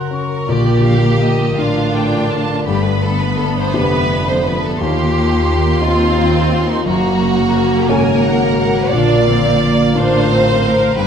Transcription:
0.00 0.45 F#2 soft
0.00 0.52 F#2 soft
0.00 0.53 C#3 soft
0.00 0.52 A#3 soft
0.00 0.10 F#4 soft
0.00 0.52 F#4 soft
0.00 0.48 A#4 medium
0.00 0.52 A#4 soft
0.00 0.15 F#5 soft
0.00 0.11 C6 soft
0.11 0.49 C#4 soft
0.11 0.52 F#4 soft
0.11 0.49 C#6 soft
0.48 1.55 A#1 medium
0.48 1.55 A#2 medium
0.48 1.54 A#2 medium
0.48 4.75 D3 medium
0.48 2.70 D3 medium
0.48 1.58 G4 medium
0.48 2.63 A#4 medium
0.48 0.83 D5 medium
0.87 2.70 F3 soft
0.87 1.23 F5 soft
1.22 1.58 D#5 medium
1.58 2.67 A1 medium
1.58 2.67 A2 medium
1.58 2.63 D4 soft
1.58 2.63 D4 medium
1.58 3.73 D4 soft
1.58 2.67 F4 medium
1.58 2.64 F4 soft
1.58 1.95 F5 medium
1.95 2.70 A#4 soft
1.95 2.31 G5 medium
2.31 2.67 A5 medium
2.66 3.72 G1 medium
2.66 3.71 G2 medium
2.66 4.83 G2 medium
2.66 4.79 A3 medium
2.66 4.80 B3 medium
2.66 2.84 G4 medium
2.66 4.77 B5 medium
2.84 3.02 B4 medium
3.02 4.83 D3 soft
3.02 3.20 A4 medium
3.22 3.39 B4 medium
3.37 4.44 B3 soft
3.37 3.55 A4 medium
3.58 3.74 C5 medium
3.73 4.80 F1 medium
3.73 4.80 F2 medium
3.73 4.76 D4 soft
3.73 4.83 D4 soft
3.73 4.76 G4 soft
3.73 4.28 B4 medium
4.11 4.83 A4 soft
4.29 4.46 C5 medium
4.45 4.83 B3 soft
4.45 4.64 B4 medium
4.66 4.82 A4 medium
4.79 5.81 D#2 medium
4.79 6.82 D#2 medium
4.79 5.81 D#2 medium
4.79 6.89 D#3 medium
4.79 8.88 A#3 medium
4.79 5.81 A#3 medium
4.79 6.82 F4 medium
4.79 6.82 C6 medium
4.83 5.82 G4 medium
5.16 6.89 D#4 soft
5.81 6.84 D#2 medium
5.81 6.86 C4 medium
5.81 6.81 D#4 soft
5.81 6.82 F4 medium
5.81 6.89 F4 soft
5.81 6.69 F4 medium
6.18 8.23 A#4 soft
6.71 6.87 D#4 medium
6.84 7.89 F#1 medium
6.84 8.95 F#2 medium
6.84 7.86 F#2 medium
6.84 7.89 F#2 medium
6.84 8.89 A#3 medium
6.84 8.88 F#4 medium
6.84 7.88 F#4 medium
6.84 7.88 A#5 medium
7.20 8.95 C#3 medium
7.55 11.01 F#3 soft
7.89 8.93 G#1 medium
7.89 8.93 G#2 medium
7.89 8.89 C#4 soft
7.89 8.96 F#4 medium
7.89 8.89 F#4 soft
7.89 8.93 A#4 medium
7.89 8.24 G#5 medium
8.23 10.29 A#4 soft
8.23 8.58 F#5 medium
8.59 8.92 F#5 medium
8.91 9.94 A#1 medium
8.91 9.93 A#2 medium
8.91 9.92 A#2 medium
8.91 11.01 D3 medium
8.91 9.27 D4 medium
8.91 10.81 F4 medium
8.91 10.81 A#4 medium
8.91 9.95 D5 medium
8.91 9.94 F5 medium
9.28 11.01 F3 soft
9.28 9.61 C4 medium
9.61 9.96 A#3 medium
9.61 11.01 D4 soft
9.95 10.98 A1 medium
9.95 10.98 A2 medium
9.95 10.94 D4 soft
9.95 10.30 D4 medium
9.95 11.00 F4 medium
9.95 10.94 F4 medium
9.95 10.99 C5 loud
9.95 10.96 F5 medium
10.30 10.65 C4 medium
10.30 11.01 A#4 soft
10.65 10.99 A#4 medium
10.96 11.07 G1 medium
10.96 11.07 G2 soft
10.96 11.07 G2 medium
10.96 11.07 B3 medium
10.96 11.07 G4 medium
10.96 11.07 B4 medium
10.96 11.07 G5 medium

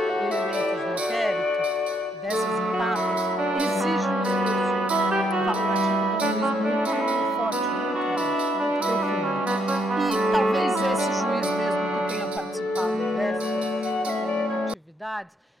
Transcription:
0.00 0.99 A2 medium
0.00 0.32 F#4 medium
0.00 0.31 G4 medium
0.00 0.11 A4 medium
0.09 0.32 F#5 medium
0.31 0.97 E4 medium
0.31 0.98 G4 medium
0.31 0.53 E5 medium
0.31 tambourine soft
0.53 0.75 D5 medium
0.53 tambourine soft
0.76 0.99 C#5 medium
0.97 2.08 D3 medium
0.97 2.08 F#4 medium
0.97 1.96 F#4 medium
0.97 2.08 D5 medium
0.97 tambourine medium
1.64 tambourine soft
1.86 tambourine soft
2.29 2.91 D3 medium
2.29 3.56 F#3 medium
2.29 2.70 A3 medium
2.29 2.75 A4 medium
2.29 tambourine medium
2.74 2.97 F#4 medium
2.74 2.95 F#5 medium
2.95 3.59 F#2 medium
2.95 3.37 E4 medium
2.95 3.41 E5 medium
2.95 tambourine soft
3.17 tambourine medium
3.37 3.82 D4 loud
3.37 3.83 D5 medium
3.60 4.27 G2 medium
3.60 4.24 G3 medium
3.60 tambourine medium
3.81 4.02 B3 medium
3.81 4.02 B4 medium
4.02 4.24 C#4 medium
4.02 4.24 C#5 medium
4.25 4.89 F#2 medium
4.25 4.89 G3 medium
4.25 4.89 B3 medium
4.25 4.89 B4 medium
4.25 tambourine soft
4.46 tambourine medium
4.89 5.54 E2 medium
4.89 5.53 G3 medium
4.89 5.11 E4 loud
4.89 5.11 E5 medium
4.89 tambourine medium
5.11 5.21 G4 loud
5.11 5.33 G5 medium
5.32 5.54 F#4 medium
5.32 5.40 F#5 medium
5.54 6.19 G2 medium
5.54 6.19 G3 medium
5.54 6.19 E4 loud
5.54 6.19 E5 medium
5.54 tambourine medium
5.76 tambourine medium
6.20 6.85 A2 medium
6.20 6.88 A3 medium
6.20 6.31 D4 loud
6.20 6.26 D5 medium
6.20 tambourine medium
6.42 6.52 C#4 medium
6.42 6.64 C#5 medium
6.64 6.86 D4 medium
6.64 6.85 D5 medium
6.85 7.29 A2 medium
6.85 7.32 C#4 medium
6.85 6.94 E4 medium
6.85 7.28 E5 medium
6.85 tambourine medium
6.93 7.02 D4 medium
7.00 7.51 E4 loud
7.08 tambourine medium
7.52 8.78 B2 medium
7.52 7.94 B3 medium
7.52 8.79 D4 medium
7.52 7.95 B4 medium
7.52 tambourine medium
7.95 8.18 F#4 medium
7.95 8.17 F#5 medium
8.17 8.59 E4 medium
8.17 8.60 E5 medium
8.17 tambourine soft
8.39 tambourine medium
8.60 8.83 D4 loud
8.60 8.82 D5 medium
8.81 9.49 B2 medium
8.81 9.46 G3 medium
8.81 9.05 E4 loud
8.81 9.04 E5 medium
8.81 tambourine medium
9.03 9.25 D4 medium
9.03 9.24 D5 medium
9.24 9.46 C#4 medium
9.24 9.31 C#5 medium
9.46 10.11 G2 medium
9.46 10.11 G3 medium
9.46 9.56 B3 medium
9.46 9.53 B4 medium
9.46 tambourine soft
9.68 9.78 C#4 medium
9.68 9.74 C#5 medium
9.68 tambourine medium
9.90 10.12 B3 medium
9.90 9.97 B4 medium
10.10 10.76 A2 medium
10.10 10.76 G3 medium
10.10 10.53 A3 medium
10.10 10.55 A4 medium
10.10 tambourine medium
10.53 10.77 F#4 medium
10.53 10.76 F#5 medium
10.75 11.42 A2 medium
10.75 11.45 G3 medium
10.75 10.97 E4 medium
10.75 10.99 E5 medium
10.75 tambourine soft
10.98 11.22 D4 medium
10.98 11.05 D5 medium
10.98 tambourine medium
11.20 11.41 C#4 medium
11.20 11.43 C#5 medium
11.41 12.51 D3 medium
11.41 12.55 F#3 medium
11.41 12.50 D4 medium
11.41 12.31 D5 medium
11.41 tambourine medium
12.09 tambourine soft
12.31 tambourine soft
12.53 12.94 A4 medium
12.74 14.02 D3 medium
12.74 13.37 A3 medium
12.74 13.36 F#4 medium
12.74 tambourine medium
12.98 13.19 B4 medium
13.19 13.25 D5 medium
13.24 13.40 C#5 medium
13.40 14.04 A3 medium
13.40 14.07 F#4 soft
13.40 13.83 D5 medium
13.40 tambourine soft
13.61 tambourine soft
13.83 14.05 F#5 medium
13.83 tambourine soft
14.05 14.74 A2 medium
14.05 14.74 A3 medium
14.05 14.74 C#4 medium
14.05 14.10 F#5 medium
14.05 tambourine medium
14.09 14.26 E5 medium
14.27 14.48 D5 medium
14.49 14.70 C#5 medium
14.70 tambourine soft

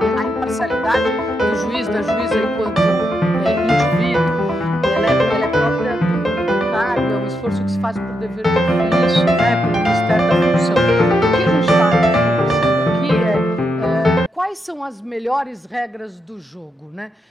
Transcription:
0.01 0.13 A3 soft
0.01 0.70 A4 medium
0.13 0.25 C4 soft
0.24 0.36 E4 soft
0.36 0.48 C4 soft
0.47 0.58 A3 medium
0.60 0.71 E4 soft
0.70 0.83 C4 soft
0.70 0.84 B4 medium
0.83 0.95 E4 soft
0.94 1.05 A3 soft
0.94 1.05 C5 medium
1.05 1.17 C4 soft
1.05 1.39 A4 medium
1.19 1.29 E4 soft
1.28 1.39 C4 soft
1.40 1.51 G#3 medium
1.40 2.08 B4 medium
1.52 1.63 D4 soft
1.63 1.74 B3 soft
1.74 1.86 E4 soft
1.86 1.97 G#3 medium
1.98 2.09 D4 soft
2.08 2.20 B3 soft
2.08 2.28 E5 medium
2.20 2.31 E4 soft
2.31 2.42 A3 medium
2.31 2.54 C5 medium
2.43 2.54 C4 soft
2.55 2.66 A3 soft
2.66 2.77 E4 soft
2.76 2.88 F3 medium
2.76 3.41 D5 medium
2.88 3.00 C4 soft
2.99 3.11 A3 soft
3.11 3.23 F4 soft
3.22 3.33 F3 medium
3.34 3.46 C4 soft
3.46 3.58 A3 soft
3.46 3.69 E5 medium
3.57 3.68 F4 medium
3.69 3.80 D3 medium
3.69 3.80 F5 medium
3.80 3.92 B3 soft
3.80 4.11 D5 medium
3.92 4.04 F3 soft
4.03 4.15 F4 soft
4.14 4.26 E3 medium
4.14 4.84 B4 medium
4.26 4.38 B3 soft
4.38 4.50 G3 soft
4.49 4.61 E4 soft
4.61 4.72 E3 medium
4.73 4.85 B3 soft
4.83 4.96 G3 soft
4.83 5.07 C5 medium
4.96 5.08 E4 medium
5.07 5.19 C3 medium
5.07 5.19 D5 medium
5.20 5.32 A3 soft
5.20 5.31 C5 medium
5.30 5.43 C4 soft
5.30 5.44 A4 medium
5.43 5.54 E4 soft
5.53 5.65 D3 medium
5.53 6.20 B4 medium
5.67 5.78 D4 soft
5.78 5.90 A3 soft
5.89 6.01 F4 soft
6.01 6.12 F3 medium
6.14 6.26 D4 soft
6.25 6.37 A3 soft
6.25 6.39 C5 medium
6.37 6.48 F4 soft
6.48 6.60 G3 medium
6.48 6.60 B4 medium
6.61 6.74 B3 soft
6.61 6.97 D5 medium
6.73 6.86 G3 soft
6.85 6.97 F4 soft
6.96 7.31 C3 soft
6.96 7.36 C4 soft
6.96 7.36 E4 soft
6.96 7.56 C5 medium
7.46 7.81 G2 soft
7.96 8.30 C2 soft
8.44 8.68 F2 medium
8.44 8.56 A4 medium
8.56 8.68 C5 medium
8.68 8.85 F3 soft
8.68 8.86 C4 soft
8.68 8.86 F4 soft
8.68 8.80 D5 medium
8.80 8.92 E5 medium
8.92 9.09 F3 soft
8.92 9.09 C4 soft
8.92 9.10 F4 soft
8.92 9.04 D5 medium
9.03 9.15 C5 medium
9.15 9.33 F3 soft
9.15 9.33 C4 soft
9.15 9.33 F4 soft
9.15 9.27 D5 medium
9.27 9.39 E5 medium
9.39 9.62 A#2 medium
9.39 9.60 F5 medium
9.63 9.80 F3 soft
9.63 9.80 D4 soft
9.63 9.80 F4 soft
9.74 9.86 G5 medium
9.85 10.09 A2 medium
9.85 10.20 F5 medium
10.09 10.25 F3 soft
10.09 10.26 C4 soft
10.09 10.26 F4 soft
10.19 10.31 D5 medium
10.31 10.48 F3 soft
10.31 10.48 C4 medium
10.31 10.48 F4 medium
10.31 10.43 C5 medium
10.42 10.73 D5 medium
10.54 10.70 F3 soft
10.54 10.70 C4 soft
10.54 10.71 F4 soft
10.76 10.99 A#2 medium
10.76 10.88 C5 medium
10.88 11.00 A#4 medium
10.99 11.16 F3 soft
10.99 11.16 D4 soft
10.99 11.16 F4 soft
10.99 11.11 A4 medium
11.11 11.22 G4 medium
11.22 11.44 A2 medium
11.22 11.34 A4 medium
11.33 11.68 C5 medium
11.46 11.62 F3 soft
11.46 11.62 C4 soft
11.46 11.63 A4 medium
11.68 11.85 F3 medium
11.68 11.85 C4 medium
11.68 11.85 A4 medium
11.68 11.91 D5 loud
11.91 12.09 F3 soft
11.91 12.09 C4 soft
11.91 12.09 A4 medium
11.91 12.03 F5 medium
12.03 12.14 E5 medium
12.14 12.38 A#2 medium
12.14 12.49 D5 medium
12.38 12.55 D3 soft
12.38 12.55 A#3 soft
12.38 12.56 G4 soft
12.50 12.61 D5 medium
12.63 12.86 C3 medium
12.63 13.06 D5 medium
12.86 13.03 F3 soft
12.86 13.03 A3 soft
12.86 13.04 A4 soft
13.09 13.27 F3 soft
13.09 13.28 A3 soft
13.09 13.28 A4 medium
13.09 13.57 C5 medium
13.34 13.51 F3 soft
13.34 13.51 A3 soft
13.34 13.51 A4 soft
13.58 13.81 C3 medium
13.82 13.99 E3 soft
13.82 14.00 C4 soft
13.82 14.00 G4 soft
14.05 14.26 F2 medium
14.05 14.17 A4 medium
14.17 14.26 C5 medium

